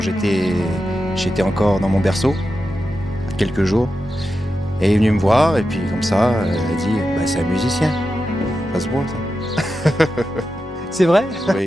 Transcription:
Already playing: double bass section F#1, ambient pad F#3 C#4 E4 G#4 C#5, harmonium F#3 C#5, cello A3
0.15 cello G#3
0.59 cello F#3
1.42 cello E3
3.93 ambient pad B4
4.86 cello G#3
5.70 cello A3
6.55 cello B3
6.97 cello C#4
7.39 cello B3
8.28 cello A3
10.94 double bass section F#1, ambient pad B3
11.31 ambient pad F#4
11.39 cello B3

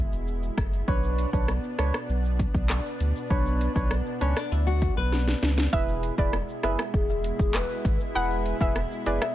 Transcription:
Already playing: analog synth pad B2 G#3 E4
0.12 sub bass E1, shaker
0.28 shaker
0.43 shaker
0.57 sub bass F#1, kick, cross-stick, closed hi-hat, shaker
0.73 shaker
0.88 sub bass B1, analog synth pad B2 B3 D4, synth stab D4 B4 C#5, kick, shaker
1.03 shaker
1.18 closed hi-hat, shaker
1.33 sub bass B1, synth stab D4 B4 C#5, kick, shaker
1.48 cross-stick, shaker
1.64 shaker
1.79 sub bass C#2, synth stab D4 B4 C#5, cross-stick, closed hi-hat, shaker
1.94 cross-stick, shaker
2.09 sub bass B1, shaker
2.24 shaker
2.39 kick, closed hi-hat, shaker
2.54 sub bass B1, kick, shaker
2.70 cross-stick, clap, shaker
2.85 shaker
3.00 sub bass D2, closed hi-hat, shaker
3.16 shaker
3.30 sub bass B1, synth stab D4 B4 C#5, kick, shaker
3.46 shaker
3.61 closed hi-hat, shaker
3.75 sub bass B1, synth stab D4 B4 C#5, kick, shaker
3.91 cross-stick, shaker
4.06 shaker
4.21 sub bass C#2, nylon-string guitar C#4, synth stab D4 B4 C#5, closed hi-hat, shaker
4.37 nylon-string guitar D4, cross-stick, shaker
4.51 sub bass D2, nylon-string guitar E4, shaker
4.67 nylon-string guitar F#4, shaker
4.82 kick, closed hi-hat, shaker
4.97 sub bass B1, nylon-string guitar B4, shaker
5.12 snare, shaker
5.28 snare, shaker
5.42 sub bass C#2, snare, closed hi-hat, shaker
5.58 snare, shaker
5.73 sub bass E1, analog synth pad B2 G#3 E4, synth stab E4 G#4 B4, synth pluck E5, kick, shaker
5.88 shaker
6.03 closed hi-hat, shaker
6.18 sub bass E1, synth stab E4 G#4 B4, synth pluck D5, kick, shaker
6.33 cross-stick, shaker
6.49 shaker
6.63 sub bass F#1, synth stab E4 G#4 B4, synth pluck E5, cross-stick, closed hi-hat, shaker
6.79 cross-stick, shaker
6.94 sub bass E1, soft synth lead G#4, kick, shaker
7.09 shaker
7.24 closed hi-hat, shaker
7.39 sub bass E1, kick, shaker
7.54 soft synth lead B4, cross-stick, clap, shaker
7.70 shaker
7.85 sub bass G#1, kick, closed hi-hat, shaker
8.00 shaker
8.15 sub bass E1, synth stab E4 G#4 B4, synth pluck F#5, shaker
8.30 shaker
8.46 closed hi-hat, shaker
8.60 sub bass E1, synth stab E4 G#4 B4, synth pluck E5, kick, shaker
8.76 cross-stick, shaker
8.91 shaker
9.06 sub bass F#1, synth stab E4 G#4 B4, synth pluck D5, closed hi-hat, shaker
9.22 synth pluck E5, cross-stick, shaker

